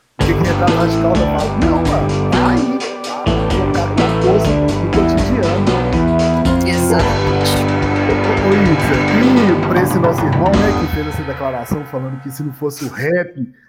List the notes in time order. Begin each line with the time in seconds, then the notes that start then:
0.20 G1 G2 D3 G3 B3 G4 D5, kick, closed hi-hat, tambourine
0.43 G1 G2 D3, snare, closed hi-hat
0.67 A1 A2 E3 A3 E4 E5, snare, closed hi-hat, tambourine
0.80 tambourine
0.91 closed hi-hat
1.14 D2 D3 A3 B3 D4 G4 D5, kick, closed hi-hat, tambourine
1.38 G1 G2 D3, closed hi-hat, tambourine
1.61 E2 E3 B3 E4, kick, closed hi-hat, tambourine
1.75 tambourine
1.85 G1 G2 D3 G3, kick, closed hi-hat, tambourine
2.09 closed hi-hat
2.32 B1 B2 F#3 B3, snare, closed hi-hat, tambourine
2.45 tambourine
2.57 closed hi-hat
2.80 closed hi-hat, tambourine
3.04 closed hi-hat, tambourine
3.26 A1 A2 E3 A3, kick, snare, closed hi-hat, tambourine
3.39 tambourine
3.50 G1 G2 D3 G3, kick, closed hi-hat, tambourine
3.74 G1 G2 D3, closed hi-hat
3.97 A1 A2 E3 A3 E4 E5, snare, closed hi-hat, tambourine
4.09 tambourine
4.21 snare, closed hi-hat
4.44 D2 D3 G3 A3 D4 B4, kick, closed hi-hat, tambourine
4.68 G1 G2 D3, closed hi-hat, tambourine
4.93 E2 E3 B3 E4, kick, snare, closed hi-hat, tambourine
5.05 tambourine
5.17 G1 G2 D3 G3, kick, closed hi-hat, tambourine
5.43 snare, closed hi-hat
5.56 tambourine
5.66 B1 B2 F#3 B3, snare, closed hi-hat
5.92 E2 E3 B3 E4 B4, kick, closed hi-hat
6.07 tambourine
6.19 closed hi-hat
6.33 tambourine
6.44 F2 F3 C4 F4 C5, kick, closed hi-hat, tambourine
6.59 tambourine
6.72 closed hi-hat
6.99 G1 G2 D3 G3 B3 D4 B4, kick, crash, tambourine
7.03 D4
7.27 kick, crash
7.41 crash
7.54 kick, crash
7.68 crash
7.82 kick, crash
7.96 crash
8.10 kick, crash
8.24 crash
8.37 kick, crash
8.52 crash
8.65 kick, crash
8.79 crash
8.93 kick, crash
9.08 crash
9.21 snare
9.35 snare
9.48 high tom
9.63 high tom
9.76 mid tom
9.90 mid tom
10.04 mid tom
10.18 mid tom
10.32 floor tom
10.46 floor tom
10.52 G1 G2 D3 G3 B3 D4 B4, kick, snare, crash